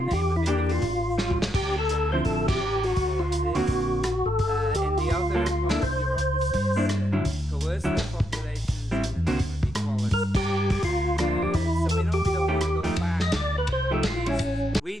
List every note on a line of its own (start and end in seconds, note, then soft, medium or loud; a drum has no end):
0.00 0.14 F4 medium
0.11 0.79 E2 medium
0.11 0.36 G4 medium
0.11 kick soft
0.11 open hi-hat soft
0.36 0.48 E4 medium
0.46 0.82 E3 medium
0.46 0.83 A#3 medium
0.46 0.83 D4 medium
0.46 0.83 G4 medium
0.46 0.72 G4 medium
0.46 closed hi-hat soft
0.69 1.39 F4 medium
0.69 open hi-hat soft
0.82 1.50 A1 medium
0.82 kick soft
0.82 open hi-hat soft
1.18 1.39 G3 medium
1.18 1.39 C#4 medium
1.18 1.39 F4 medium
1.18 snare soft
1.30 floor tom medium
1.42 snare medium
1.54 2.22 D2 medium
1.54 1.76 G4 medium
1.54 kick medium
1.54 crash medium
1.78 2.11 A4 medium
1.89 closed hi-hat medium
2.12 2.59 D3 medium
2.12 2.59 F3 medium
2.12 2.59 C4 medium
2.12 2.59 E4 medium
2.12 2.24 C5 medium
2.25 2.93 A1 medium
2.25 2.47 A4 medium
2.25 kick soft
2.25 open hi-hat soft
2.48 2.85 G4 medium
2.48 kick medium
2.48 crash medium
2.84 3.21 F#4 loud
2.84 open hi-hat soft
2.96 3.51 D2 medium
2.96 kick soft
2.96 open hi-hat soft
3.19 3.56 F4 medium
3.32 closed hi-hat medium
3.55 3.61 D2 soft
3.55 4.01 D3 medium
3.55 4.01 A#3 medium
3.55 4.02 C4 medium
3.55 4.29 F#4 medium
3.55 4.02 F#4 medium
3.55 open hi-hat soft
3.67 4.23 A#1 medium
3.67 kick soft
3.67 open hi-hat soft
4.03 cross-stick medium
4.03 closed hi-hat medium
4.25 4.38 G#1 medium
4.25 4.76 A4 loud
4.39 4.72 G1 medium
4.39 kick soft
4.39 open hi-hat soft
4.74 5.08 D2 medium
4.74 4.99 G4 medium
4.74 closed hi-hat medium
4.97 5.09 F4 medium
4.97 open hi-hat soft
5.10 5.79 D2 medium
5.10 5.71 F4 medium
5.10 kick soft
5.10 open hi-hat soft
5.34 5.46 G3 medium
5.34 5.46 A#3 medium
5.34 5.46 F4 medium
5.34 5.46 A4 medium
5.46 cross-stick medium
5.46 closed hi-hat medium
5.69 5.81 A#3 medium
5.69 5.81 D4 medium
5.69 5.82 E4 medium
5.69 5.83 A4 medium
5.69 snare soft
5.69 open hi-hat soft
5.82 6.15 C2 medium
5.82 6.86 C5 medium
5.82 kick soft
5.82 open hi-hat soft
6.17 6.51 C#2 medium
6.17 closed hi-hat soft
6.41 open hi-hat soft
6.53 7.22 G2 medium
6.53 kick soft
6.53 open hi-hat soft
6.76 6.88 A#3 medium
6.76 6.88 D4 medium
6.76 6.89 E4 medium
6.89 cross-stick medium
6.89 closed hi-hat medium
7.12 7.24 D3 medium
7.12 7.24 F#3 medium
7.12 7.24 C#4 medium
7.12 7.24 E4 medium
7.25 7.80 D2 medium
7.25 kick soft
7.25 open hi-hat soft
7.61 closed hi-hat medium
7.84 7.90 D2 soft
7.84 7.95 D3 medium
7.84 7.96 F#3 medium
7.84 7.96 C#4 medium
7.84 7.96 E4 medium
7.97 8.65 A1 medium
7.97 kick soft
7.97 snare soft
7.97 open hi-hat soft
8.20 kick medium
8.32 cross-stick medium
8.32 closed hi-hat medium
8.55 open hi-hat soft
8.68 9.12 A1 medium
8.68 kick soft
8.68 open hi-hat soft
8.91 9.03 G3 medium
8.91 9.03 C4 medium
8.91 9.03 E4 medium
9.04 closed hi-hat medium
9.16 9.27 E2 medium
9.26 9.39 C2 medium
9.26 9.38 D3 medium
9.26 9.38 A#3 medium
9.26 9.39 C4 medium
9.26 9.38 F#4 medium
9.26 open hi-hat soft
9.39 9.73 D2 medium
9.39 kick soft
9.39 open hi-hat soft
9.63 kick medium
9.75 10.08 G#2 medium
9.75 cross-stick medium
9.75 closed hi-hat medium
9.98 open hi-hat soft
10.11 10.79 G2 medium
10.11 10.23 A#4 loud
10.11 kick soft
10.11 open hi-hat soft
10.35 10.71 G4 loud
10.35 kick medium
10.35 crash medium
10.70 10.83 G4 medium
10.70 kick medium
10.70 open hi-hat soft
10.82 11.37 D2 medium
10.82 11.17 F4 medium
10.82 kick soft
10.82 open hi-hat soft
11.18 11.54 F3 medium
11.18 11.54 A#3 medium
11.18 11.55 D4 medium
11.18 11.43 F4 medium
11.18 cross-stick medium
11.18 closed hi-hat medium
11.41 11.47 D2 soft
11.41 11.55 G4 medium
11.54 12.22 E2 medium
11.54 11.87 E4 medium
11.54 kick soft
11.54 open hi-hat soft
11.89 12.01 A4 medium
11.89 closed hi-hat medium
12.12 12.80 G4 medium
12.12 open hi-hat soft
12.25 12.80 D#2 medium
12.25 kick soft
12.25 open hi-hat soft
12.48 12.60 D#3 medium
12.48 12.60 A3 medium
12.48 12.60 C#4 medium
12.48 12.60 G4 medium
12.61 cross-stick medium
12.61 closed hi-hat medium
12.83 12.90 D#2 soft
12.83 12.95 F3 medium
12.83 12.95 A3 medium
12.83 12.95 D#4 medium
12.83 12.95 G4 medium
12.83 open hi-hat soft
12.96 13.31 F2 medium
12.96 kick soft
12.96 ride medium
13.20 13.33 D#5 medium
13.20 snare soft
13.32 13.67 D2 medium
13.32 kick soft
13.32 snare medium
13.32 hi-hat pedal medium
13.32 ride medium
13.36 13.57 D5 medium
13.58 13.69 B4 medium
13.67 14.02 C2 medium
13.67 kick soft
13.67 ride medium
13.72 13.93 C5 medium
13.91 14.02 F3 medium
13.91 14.03 A3 medium
13.91 14.03 D#4 medium
13.91 14.03 G4 medium
13.91 14.05 A4 medium
14.03 14.38 A#1 medium
14.03 kick soft
14.03 snare medium
14.03 hi-hat pedal soft
14.03 ride medium
14.08 14.28 F4 medium
14.26 14.38 G3 medium
14.26 14.38 C#4 medium
14.26 14.73 C#4 medium
14.26 14.39 E4 medium
14.26 ride soft
14.39 14.74 A1 medium
14.39 kick soft
14.39 ride medium
14.75 14.80 B1 medium
14.75 kick soft
14.75 snare medium
14.75 hi-hat pedal medium
14.75 ride medium